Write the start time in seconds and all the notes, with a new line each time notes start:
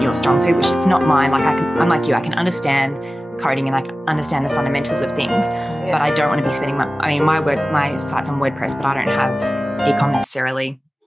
Already playing: F2 A#2 F3 A#3 D4 D#4
0.24 F3 F4
0.61 F2 G4
0.66 C4
1.01 C3 G4
1.38 A3 A4
1.75 A#2 D4 F4 A#4
2.13 F3
2.53 A#3
2.92 F3
3.32 A#3
3.71 F3
4.11 D#2
4.44 D#5
4.50 A#2 A#4 D5
4.89 F3 C5 D#5
5.28 A#2 A#4 F5
5.68 D#3
6.07 A#4 D5
6.44 C2 G4 C5
6.83 G2
7.19 D#3 G4 A#4
7.56 G2 C5 D#5
7.94 C3
8.68 C2
9.05 G#2 A#4 D5
9.42 C4 C5 D#5
9.78 G#2 C5 F5
10.14 C3 G5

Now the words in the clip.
your strong suit, which it's not mine, like I can I'm like you, I can understand coding and I understand the fundamentals of things, yeah. but I don't want to be spending my I mean my word my site's on WordPress, but I don't have ecom necessarily